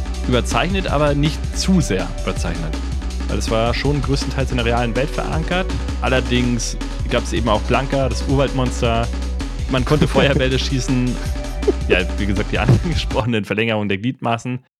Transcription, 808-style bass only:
0.00 0.50 B1 loud
0.51 1.18 E1 medium
1.17 1.43 B1 loud
1.44 1.80 B1 loud
1.81 2.17 D1 loud
2.18 2.29 E1 medium
2.28 2.36 D1 medium
2.36 2.66 E1 loud
2.65 2.91 B1 loud
2.92 3.46 B1 loud
3.48 4.14 E1 medium
4.13 4.39 B1 loud
4.40 4.79 B1 loud
4.77 5.31 E1 medium
5.33 5.62 E1 loud
5.61 5.87 B1 loud
5.88 6.42 B1 loud
6.44 7.11 E1 medium
7.09 7.35 B1 loud
7.37 7.75 B1 loud
7.74 8.02 E1 medium
8.02 8.28 B1 medium
8.29 8.59 E1 loud
8.58 8.83 B1 loud
8.85 9.39 B1 loud
9.40 10.07 E1 medium
10.06 10.32 B1 loud
10.33 10.72 B1 loud
10.70 11.24 E1 medium
11.25 11.55 E1 loud
11.54 11.80 B1 loud
11.81 12.35 B1 loud
12.37 13.03 E1 medium
13.02 13.21 B1 loud

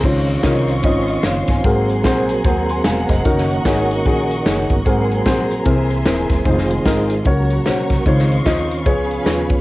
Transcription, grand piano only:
0.04 0.65 C#3 medium
0.04 0.30 C#4 medium
0.04 0.31 D#4 medium
0.04 0.31 F4 medium
0.04 0.31 C5 medium
0.44 0.71 C#4 medium
0.44 0.71 D#4 medium
0.44 0.71 F4 medium
0.44 0.71 A#4 medium
0.84 1.11 C#4 medium
0.84 1.11 D#4 medium
0.84 1.11 F4 medium
0.84 1.08 D#5 medium
1.10 1.24 C5 soft
1.10 1.24 D#5 medium
1.25 1.48 C#5 medium
1.25 1.48 F5 medium
1.49 1.87 F5 soft
1.49 1.87 G#5 medium
1.65 2.25 G#2 medium
1.65 1.91 C4 medium
1.65 1.91 F#4 medium
1.65 1.91 G#4 medium
1.65 1.91 A#4 medium
2.05 2.31 C4 medium
2.05 2.32 F#4 medium
2.05 2.31 G#4 medium
2.05 2.32 C5 medium
2.45 2.71 C4 medium
2.45 2.72 F#4 medium
2.45 2.72 G#4 medium
2.45 2.69 C5 medium
2.70 2.84 G#5 medium
2.70 2.85 C6 medium
2.85 3.09 F5 medium
2.85 3.08 G#5 medium
3.10 3.48 C5 soft
3.10 3.47 D#5 medium
3.25 3.52 C#4 medium
3.25 3.52 D#4 medium
3.25 3.52 F#4 medium
3.25 3.52 A#4 medium
3.66 3.92 C#4 medium
3.66 3.92 D#4 medium
3.66 3.92 F#4 medium
3.66 3.92 G#4 medium
4.06 4.32 C#4 medium
4.06 4.32 D#4 medium
4.06 4.32 F#4 medium
4.06 4.32 G#4 medium
4.46 4.72 C#4 medium
4.46 4.73 D#4 medium
4.46 4.72 F#4 medium
4.46 4.73 G#4 medium
4.86 5.46 G#2 medium
4.86 5.12 C4 medium
4.86 5.12 F#4 medium
4.86 5.12 G#4 medium
4.86 5.12 A#4 medium
5.26 5.52 C4 medium
5.26 5.52 F#4 medium
5.26 5.52 G#4 medium
5.26 5.52 C5 medium
5.65 6.26 C3 medium
5.65 5.92 C4 medium
5.65 5.92 E4 medium
5.65 5.92 G#4 medium
5.65 5.92 A#4 medium
6.05 6.32 C4 medium
6.05 6.32 E4 medium
6.05 6.32 G#4 medium
6.05 6.32 A#4 medium
6.45 6.72 D#4 medium
6.45 6.72 F4 medium
6.45 6.72 G#4 medium
6.45 6.72 C5 medium
6.85 7.12 D#4 medium
6.85 7.12 F4 medium
6.85 7.12 G#4 medium
6.85 7.13 A#4 medium
7.26 7.86 C#3 medium
7.26 7.52 C#4 medium
7.26 7.53 F#4 medium
7.26 7.53 A#4 medium
7.26 7.53 C#5 medium
7.66 7.93 C#4 medium
7.66 7.93 F#4 medium
7.66 7.93 A#4 medium
7.66 7.93 C5 medium
8.07 8.67 C#3 medium
8.07 8.33 D#4 medium
8.07 8.33 F4 medium
8.07 8.33 C5 medium
8.07 8.33 C#5 medium
8.46 8.72 D#4 medium
8.46 8.73 F4 medium
8.46 8.73 C5 medium
8.46 8.73 D#5 medium
8.86 9.46 C#3 medium
8.86 9.12 F4 medium
8.86 9.12 G#4 medium
8.86 9.13 B4 medium
8.86 9.13 C#5 medium
9.25 9.52 F4 medium
9.25 9.52 G#4 medium
9.25 9.52 B4 medium
9.25 9.52 C#5 medium

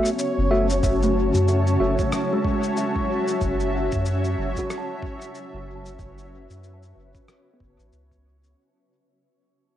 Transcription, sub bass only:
0.38 0.81 F#1 medium
0.83 1.31 F#1 loud
1.34 1.77 F#2 loud
1.80 1.96 F#1 medium
3.41 3.89 F#1 loud
3.93 4.35 F#2 loud
4.38 4.54 F#1 medium
5.54 5.97 F#1 medium
5.99 6.47 F#1 medium
6.50 6.93 F#2 medium
6.96 7.12 F#1 medium
7.60 7.77 F#1 medium
7.79 7.91 A1 medium
7.92 8.54 C#2 medium

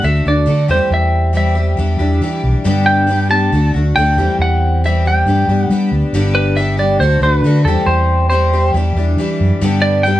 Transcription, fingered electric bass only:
0.03 0.24 D2 loud
0.25 0.45 D2 loud
0.47 0.67 D3 medium
0.69 0.79 E2 medium
0.90 1.74 E2 loud
1.78 1.98 E2 loud
2.00 2.20 E2 medium
2.21 2.42 E3 medium
2.43 2.54 B1 medium
2.65 3.48 G2 loud
3.52 3.72 D2 loud
3.75 3.95 D2 medium
3.96 4.16 D2 medium
4.17 4.27 E2 medium
4.39 5.22 E2 loud
5.26 5.47 G2 loud
5.48 5.68 G2 medium
5.69 5.90 G3 medium
5.91 6.02 D2 medium
6.13 6.96 G1 loud
6.99 7.20 D2 loud
7.21 7.41 D2 medium
7.42 7.63 D3 medium
7.65 7.76 E2 medium
7.86 8.70 E2 loud
8.74 8.95 E2 loud
8.95 9.16 E2 loud
9.17 9.38 E3 medium
9.40 9.50 F#2 medium
9.61 10.19 G2 loud

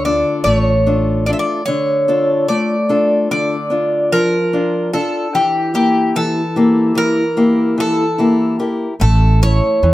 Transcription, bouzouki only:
0.05 0.43 D5 medium
0.44 1.23 C#5 medium
1.26 1.32 D5 medium
1.33 1.39 E5 medium
1.39 1.65 D5 medium
1.66 2.44 C#5 medium
2.48 3.27 D5 medium
3.31 4.12 D5 medium
4.12 4.90 A#4 medium
4.93 5.36 A4 medium
5.35 5.74 G4 medium
5.75 6.17 G4 medium
6.16 6.94 A4 medium
6.98 7.75 A#4 medium
7.80 8.68 A4 medium
9.01 9.39 A4 medium
9.43 9.93 C#5 medium

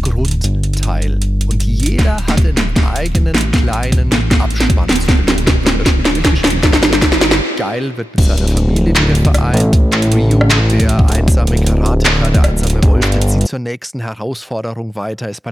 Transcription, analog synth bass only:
0.00 0.42 D1 medium
0.44 1.97 G1 medium
1.99 3.32 D1 medium
3.34 4.87 A1 medium
4.89 6.61 D1 medium
6.63 7.41 G1 loud
8.18 9.52 D1 medium
9.54 11.07 A1 medium
11.09 12.81 D1 medium
12.83 13.47 G1 medium

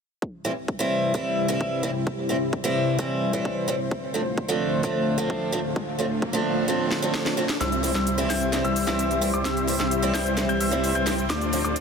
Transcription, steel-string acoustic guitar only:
0.45 0.51 E3 medium
0.45 0.51 G3 medium
0.45 0.51 C4 medium
0.45 0.51 E4 medium
0.79 1.11 E3 medium
0.79 1.12 G3 medium
0.79 1.12 C4 medium
0.79 1.12 E4 loud
1.14 1.46 E3 medium
1.14 1.46 G3 medium
1.14 1.46 C4 medium
1.14 1.47 E4 medium
1.48 1.81 E3 medium
1.48 1.81 G3 medium
1.48 1.81 C4 medium
1.48 1.81 E4 loud
1.83 1.89 E3 medium
1.83 1.89 G3 medium
1.83 1.90 C4 medium
1.83 1.90 E4 loud
2.29 2.35 E3 medium
2.29 2.36 G3 medium
2.29 2.36 C4 medium
2.29 2.36 E4 medium
2.64 2.96 E3 loud
2.64 2.96 G3 medium
2.64 2.96 C4 medium
2.64 2.97 E4 loud
2.99 3.31 E3 medium
2.99 3.31 G3 medium
2.99 3.31 C4 medium
2.99 3.31 E4 loud
3.33 3.65 E3 loud
3.33 3.66 G3 medium
3.33 3.66 C4 medium
3.33 3.66 E4 loud
3.68 3.74 E3 loud
3.68 3.74 G3 medium
3.68 3.74 C4 medium
3.68 3.75 E4 loud
4.14 4.20 F3 medium
4.14 4.20 A3 medium
4.14 4.20 C4 medium
4.14 4.21 D4 medium
4.48 4.81 F3 medium
4.48 4.81 A3 medium
4.48 4.81 C4 medium
4.48 4.81 D4 loud
4.83 5.15 F3 medium
4.83 5.16 A3 medium
4.83 5.16 C4 medium
4.83 5.16 D4 medium
5.18 5.50 F3 loud
5.18 5.50 A3 medium
5.18 5.50 C4 medium
5.18 5.51 D4 loud
5.52 5.59 F3 loud
5.52 5.59 A3 medium
5.52 5.59 C4 medium
5.52 5.59 D4 loud
5.99 6.05 F3 medium
5.99 6.05 A3 medium
5.99 6.05 C4 medium
5.99 6.05 D4 medium
6.33 6.65 F3 loud
6.33 6.66 A3 medium
6.33 6.66 C4 medium
6.33 6.66 D4 loud
6.68 7.00 F3 medium
6.68 7.00 A3 medium
6.68 7.00 C4 medium
6.68 7.01 D4 medium
7.02 7.35 F3 loud
7.02 7.35 A3 medium
7.02 7.35 C4 medium
7.02 7.35 D4 loud
7.37 7.43 F3 medium
7.37 7.43 A3 medium
7.37 7.44 C4 medium
7.37 7.44 D4 medium
7.83 7.89 E3 medium
7.83 7.89 G3 medium
7.83 7.90 C4 medium
7.83 7.90 E4 medium
8.18 8.50 E3 loud
8.18 8.50 G3 medium
8.18 8.50 C4 medium
8.18 8.50 E4 loud
8.52 8.85 E3 medium
8.52 8.85 G3 medium
8.52 8.85 C4 medium
8.52 8.85 E4 loud
8.87 9.19 E3 loud
8.87 9.19 G3 medium
8.87 9.20 C4 medium
8.87 9.20 E4 loud
9.21 9.28 E3 medium
9.21 9.28 G3 medium
9.21 9.28 C4 medium
9.21 9.28 E4 loud
9.67 9.74 E3 medium
9.67 9.74 G3 medium
9.67 9.74 C4 medium
9.67 9.74 E4 medium
10.02 10.35 E3 loud
10.02 10.35 G3 medium
10.02 10.35 C4 medium
10.02 10.35 E4 loud
10.37 10.69 E3 medium
10.37 10.69 G3 medium
10.37 10.70 C4 medium
10.37 10.70 E4 medium
10.71 11.04 E3 loud
10.71 11.04 G3 medium
10.71 11.04 C4 medium
10.71 11.04 E4 loud
11.06 11.12 E3 loud
11.06 11.13 G3 medium
11.06 11.13 C4 medium
11.06 11.13 E4 loud
11.52 11.59 F3 medium
11.52 11.59 A3 medium
11.52 11.59 C4 medium
11.52 11.59 D4 medium

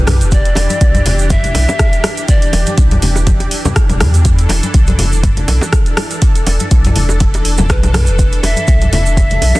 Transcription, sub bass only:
0.00 0.22 B1 loud
0.21 0.54 E1 loud
0.56 0.68 E1 loud
0.81 1.02 B1 loud
1.05 1.52 E1 loud
1.55 1.66 B1 medium
2.53 2.65 E1 loud
2.78 2.99 B1 loud
3.02 3.49 E1 loud
3.89 4.02 D1 medium
4.00 4.47 E2 loud
4.49 4.61 E1 loud
4.74 4.95 B1 loud
4.99 5.45 E1 loud
5.48 5.59 B1 medium
6.47 6.58 E1 loud
6.71 6.92 B1 loud
6.96 7.42 E1 loud
7.45 7.71 E1 medium
7.70 8.09 B1 loud
8.08 8.40 E1 loud
8.43 8.55 E1 loud
8.68 8.89 B1 medium
8.92 9.39 E1 loud
9.42 9.53 B1 medium

